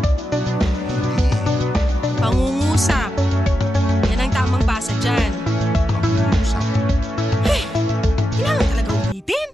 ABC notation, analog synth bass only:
X:1
M:4/4
L:1/16
Q:1/4=105
K:A
V:1 name="Analog synth bass" clef=bass
B,,, z B,, B,, B,,, z B,, B,, B,,, z B,, B,, B,,, z B,, B,, | F,,, z F,, F,, F,,, z F,, F,, F,,, z F,, F,, F,,, z F,, F,, | A,,, z A,, A,, A,,, z A,, A,, A,,, z A,, A,, A,,, z A,, A,, | A,,, z A,, A,, A,,, z A,, A,, A,,, z A,, A,, A,,, z A,, A,, |]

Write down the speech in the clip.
Hindi eh. Pangungusap. Yan ang tamang basa dyan. Pangungusap? Kailangan talaga ulitin.